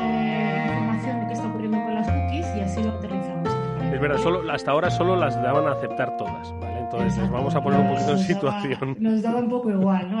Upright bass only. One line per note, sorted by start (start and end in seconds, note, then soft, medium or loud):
0.00 0.19 D#2 medium
0.68 1.58 A#1 medium
2.07 2.97 F2 medium
3.46 4.36 C2 medium
4.85 5.77 A#1 medium
6.27 6.75 F2 medium
7.01 7.34 C2 medium
7.37 7.70 A#1 medium
7.74 8.08 A#1 medium